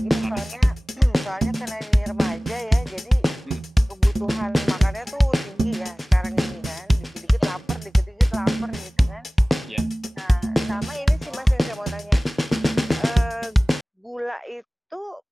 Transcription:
0.11 snare, muted conga, high conga
0.23 closed hi-hat, high conga
0.36 snare, open hi-hat, muted conga, low conga
0.50 closed hi-hat
0.62 kick, closed hi-hat, low conga
0.76 closed hi-hat
0.89 closed hi-hat, muted conga
1.02 kick, closed hi-hat
1.15 snare, muted conga
1.41 closed hi-hat, high conga, low conga
1.54 snare, closed hi-hat
1.67 closed hi-hat, muted conga
1.81 snare
1.93 kick, closed hi-hat, muted conga
2.06 closed hi-hat, high conga
2.20 snare, muted conga, high conga
2.33 high conga
2.46 snare, open hi-hat, low conga
2.59 closed hi-hat
2.71 kick, closed hi-hat, low conga
2.86 snare
2.98 closed hi-hat, muted conga
3.11 kick, closed hi-hat
3.24 snare, muted conga
3.50 closed hi-hat, low conga
3.64 closed hi-hat
3.77 kick, closed hi-hat, muted conga
3.90 closed hi-hat
4.03 kick, snare, closed hi-hat, muted conga
4.15 closed hi-hat, high conga
4.28 snare, high conga
4.41 high conga
4.55 snare, low conga
4.68 snare
4.81 kick, closed hi-hat, low conga
4.95 closed hi-hat
5.07 closed hi-hat, muted conga
5.20 kick, closed hi-hat
5.34 snare
5.59 closed hi-hat, muted conga, high conga, low conga
5.73 snare, closed hi-hat
5.86 closed hi-hat, muted conga
5.99 snare, closed hi-hat
6.11 kick, closed hi-hat, muted conga
6.24 closed hi-hat, high conga
6.37 snare, muted conga, high conga
6.51 high conga
6.64 snare, open hi-hat, muted conga, low conga
6.77 closed hi-hat
6.90 kick, closed hi-hat, muted conga, low conga
7.04 snare
7.16 closed hi-hat, muted conga
7.30 kick, closed hi-hat
7.43 snare, muted conga
7.69 snare, closed hi-hat, muted conga, low conga
7.82 closed hi-hat
7.95 kick, closed hi-hat
8.21 kick, snare, closed hi-hat
8.33 closed hi-hat, high conga
8.46 snare, high conga
8.60 high conga
8.73 snare, open hi-hat, muted conga, low conga
8.86 closed hi-hat
8.99 kick, closed hi-hat, muted conga, low conga
9.25 closed hi-hat
9.38 kick, closed hi-hat
9.51 snare, muted conga
9.78 closed hi-hat, muted conga, high conga, low conga
9.91 closed hi-hat
10.04 closed hi-hat, muted conga
10.17 snare
10.30 kick, closed hi-hat, muted conga
10.42 closed hi-hat, high conga
10.56 snare, muted conga, high conga
10.68 closed hi-hat, high conga
10.81 snare, open hi-hat, muted conga, low conga
10.95 closed hi-hat
11.08 kick, closed hi-hat, low conga
11.21 snare, closed hi-hat
11.34 closed hi-hat, muted conga
11.47 kick, closed hi-hat
11.60 snare, muted conga
11.73 closed hi-hat
11.86 snare, closed hi-hat, low conga
11.99 closed hi-hat
12.12 kick, snare, muted conga
12.25 snare
12.38 snare, muted conga
12.51 snare, high conga
12.64 snare, muted conga, high conga
12.77 snare, high conga
12.90 snare, muted conga, low conga
13.04 snare
13.16 kick, closed hi-hat, low conga
13.31 closed hi-hat
13.42 closed hi-hat, muted conga
13.56 kick, closed hi-hat
13.69 snare, muted conga

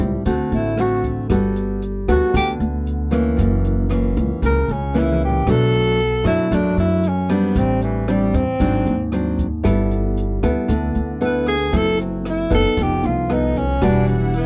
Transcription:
Already playing: A2 G3 C4 E4
0.00 C#2, kick, closed hi-hat
0.25 D2 D3 A3 C4 F#4, kick, closed hi-hat
0.52 A1 E4, closed hi-hat
0.78 A3 C4 F#4, cross-stick, closed hi-hat
1.04 kick, closed hi-hat
1.30 G1 G3 B3 F#4 A4, kick, cross-stick, closed hi-hat
1.56 closed hi-hat
1.82 closed hi-hat
2.08 D2 B3 F#4 A4, cross-stick, closed hi-hat
2.34 D2 D3 G4, kick, closed hi-hat
2.60 D2, closed hi-hat
2.87 closed hi-hat
3.11 E3 A#3 C#4, cross-stick, closed hi-hat
3.37 F#1 F#2, kick, closed hi-hat
3.65 closed hi-hat
3.89 E3 A#3 C#4, cross-stick, closed hi-hat
4.16 C#2, kick, closed hi-hat
4.42 C#2 C#3 A#4, kick, closed hi-hat
4.68 C#2 C#4, closed hi-hat
4.94 E3 A#3 C#4, snare
4.99 E4
5.13 mid tom
5.25 G4, floor tom
5.47 B1 B2 F#3 A3 D4 A4, kick, cross-stick, closed hi-hat
5.73 closed hi-hat
5.99 closed hi-hat
6.24 F#2 F#3 A3 D4 E4, cross-stick, closed hi-hat
6.51 F#2 F#3 A3 D4, kick, closed hi-hat
6.77 F#2 E4, closed hi-hat
7.03 closed hi-hat
7.08 C#4
7.29 G3 B3 C4 D4, cross-stick, closed hi-hat
7.55 A1 A2 C4, kick, closed hi-hat
7.81 E3, closed hi-hat
8.08 G3 C4 D4, cross-stick, closed hi-hat
8.34 E2 C4, kick, closed hi-hat
8.60 G#1 G#2 F#3 C4 D4, kick, closed hi-hat
8.86 D#2, closed hi-hat
9.12 F#3 C4 D4, cross-stick, closed hi-hat
9.39 kick, closed hi-hat
9.63 G1 G3 B3 E4 A4, kick, cross-stick, closed hi-hat
9.91 closed hi-hat
10.17 closed hi-hat
10.43 D2 B3 E4 A4, cross-stick, closed hi-hat
10.68 D2 D3, kick, closed hi-hat
10.95 D2, closed hi-hat
11.21 B3 E4 A4, closed hi-hat
11.25 B4
11.47 G#4, cross-stick, closed hi-hat
11.72 F#1 F#3 C4 E4 A4, kick, closed hi-hat
11.77 A4
11.99 C4, closed hi-hat
12.25 cross-stick, closed hi-hat
12.30 E4
12.50 F#1 B3 D#4 A4, kick, closed hi-hat
12.55 A4
12.77 F1 F3, kick, closed hi-hat
12.82 G4
13.03 C2 F4, closed hi-hat
13.29 B3 D#4 A4, cross-stick, closed hi-hat
13.56 C#4, kick, closed hi-hat
13.81 E1 E3 G3 D4 E4 F#4 F#5, kick, cross-stick, closed hi-hat
14.07 F#3, closed hi-hat
14.34 B3, closed hi-hat

